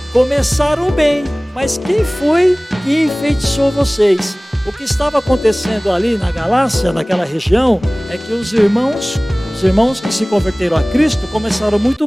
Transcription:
Already playing: D2 D5
0.01 shaker
0.15 ride, low conga, shaker
0.37 D2, kick, ride, shaker
0.52 B1, kick, ride, high conga, shaker
0.75 shaker
0.88 A3 D4 E4 F#4 B4, kick, ride, shaker
1.11 ride, high conga, shaker
1.25 D2, hi-hat pedal, ride, shaker
1.48 shaker
1.60 D2 A3 D4 E4 F#4 B4, ride, low conga, shaker
1.82 snare, ride, shaker
1.97 E2 G3 D4 E4 F#4 B4, kick, crash, ride
2.35 ride
2.57 ride
2.71 A#1 A#4, snare, hi-hat pedal, ride
3.06 A3 C#4 E4 G4 C#5, ride
3.30 C2, kick
3.43 A1 A3 C#4 E4 G4 A4 C#5, kick, ride
3.81 kick, ride
4.04 ride
4.18 G4, snare, hi-hat pedal, ride
4.53 C#2, kick, ride
4.74 B4, ride
4.90 D2, kick, ride
5.25 B3 D4 E4 F#4 C#5, kick, ride
5.49 ride
5.63 snare, hi-hat pedal, ride
6.00 ride
6.22 D2, kick
6.37 B1, ride
6.73 A3 B3 E4 F#4 B4, kick, ride
6.96 ride
7.11 snare, hi-hat pedal, ride
7.46 D2, kick, ride
7.67 ride
7.81 E2 G3 D4 E4 F#4 B4, kick, ride, shaker
7.86 B4
8.07 shaker
8.21 ride, shaker
8.42 ride, high conga, shaker
8.56 A#1 A#4, snare, hi-hat pedal, ride, shaker
8.80 shaker
8.92 A#3 C#4 E4 G4 C#5, ride, low conga, shaker
8.96 A#4
9.15 C2, kick, shaker
9.30 A1 A4, kick, ride, high conga, shaker
9.54 shaker
9.66 kick, ride, shaker
9.89 ride, high conga, shaker
10.02 A3 C#4 E4 G4 C#5 E5, snare, hi-hat pedal, ride, shaker
10.26 shaker
10.39 C#2, kick, ride, low conga, shaker
10.59 ride, shaker
10.64 D5
10.74 D2 B3 D4 E4 F#4 D5, kick, ride, shaker
10.99 high conga, shaker
11.13 kick, ride, shaker
11.34 ride, high conga, shaker
11.49 snare, hi-hat pedal, ride, shaker
11.71 shaker
11.85 ride, low conga, shaker

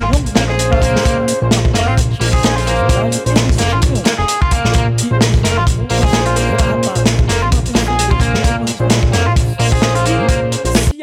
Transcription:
0.03 A#1 F4
0.13 kick, closed hi-hat
0.26 closed hi-hat
0.36 A#1 A#3 C#4 F4 G#4 C5, snare, closed hi-hat
0.49 G#4
0.59 closed hi-hat
0.72 F4, kick
0.82 A#3, kick, closed hi-hat
0.96 A#2, snare
1.05 A#3, kick, closed hi-hat
1.28 closed hi-hat
1.42 A#1 C#4 F4 G#4 C5
1.51 snare, closed hi-hat
1.65 kick
1.74 F1 A#3, snare, closed hi-hat
1.88 A#1 F4
1.98 kick, closed hi-hat
2.20 A#1 A#3 C#4 F4 G#4 C5, open hi-hat
2.33 G#4, kick
2.43 snare, closed hi-hat
2.57 F4, closed hi-hat
2.67 A#3, closed hi-hat
2.80 A#2
2.89 A#3, kick, closed hi-hat
3.12 closed hi-hat
3.26 A#1 C#4 F4 G#4 C5, closed hi-hat
3.36 snare, closed hi-hat
3.49 kick
3.58 F1 A#3, snare, closed hi-hat
3.72 A#1 F4
3.82 kick, closed hi-hat
3.95 closed hi-hat
4.05 A#3, snare, closed hi-hat
4.18 F1 G#4
4.28 closed hi-hat
4.42 F4, kick
4.51 A#3, kick, closed hi-hat
4.65 A#1, snare
4.74 A#3, kick, closed hi-hat
4.98 closed hi-hat
5.11 A#1 C#4 F4 G#4 C5
5.21 snare, closed hi-hat
5.34 kick
5.44 F1 A#3, snare, closed hi-hat
5.57 A#1 F4
5.67 kick, closed hi-hat
5.90 A#1 A#3 C#4 F4 G#4 C5, open hi-hat
6.03 G#4, kick
6.13 snare, closed hi-hat
6.26 F4, closed hi-hat
6.36 A#3, closed hi-hat
6.50 A#2
6.58 A#3, kick, closed hi-hat
6.83 closed hi-hat
6.95 A#1 C#4 F4 G#4 C5, closed hi-hat
7.06 snare, closed hi-hat
7.19 kick
7.29 F1 A#3, snare, closed hi-hat
7.42 A#1 F4
7.52 kick, closed hi-hat
7.66 closed hi-hat
7.75 A#1 A#3, snare, closed hi-hat
7.88 G#4
7.99 closed hi-hat
8.11 F4, kick
8.20 A#3, kick, closed hi-hat
8.34 A#2, snare
8.44 A#3, kick, closed hi-hat
8.67 closed hi-hat
8.80 A#1 C#4 F4 G#4 C5
8.90 snare, closed hi-hat
9.03 kick
9.13 F1 A#3, snare, closed hi-hat
9.26 A#1 F4
9.36 kick, closed hi-hat
9.59 A#1 A#3 C#4 F4 G#4 C5, open hi-hat
9.72 G#4, kick
9.82 snare, closed hi-hat
9.95 F4, closed hi-hat
10.06 A#3, closed hi-hat
10.19 A#2
10.29 A#3, kick, closed hi-hat
10.52 closed hi-hat
10.65 A#1 C#4 F4 G#4 C5, closed hi-hat
10.75 snare, closed hi-hat
10.87 kick

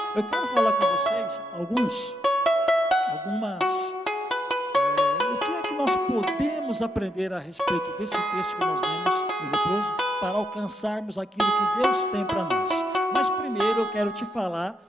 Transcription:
Already playing: G#4
0.33 B4
0.57 C#5
0.81 C#3 C#5
1.06 E5
1.77 B4
2.24 C#5
2.46 E5
2.68 E5
2.91 F#5
3.61 F#4
4.06 G#4
4.31 B4
4.51 B4
4.75 C#5
4.97 C#5
5.20 B4
5.41 G#4
5.64 G#4
5.87 F#4
6.23 F#4
6.27 E4
7.59 C#5
7.67 B4
8.12 G#3 G#4
8.61 F#4
8.83 G#4
9.06 F#4
9.29 G#4
9.53 G#4
9.99 B4
11.40 G#4
11.84 F#4
12.29 E4
12.50 F#4
12.70 E4
12.95 F#4
13.15 F#4
13.60 G#4

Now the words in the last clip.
Eu quero falar com vocês alguns, algumas. É, o que é que nós podemos aprender a respeito deste texto que nós lemos do leproso para alcançarmos aquilo que Deus tem para nós? Mas primeiro eu quero te falar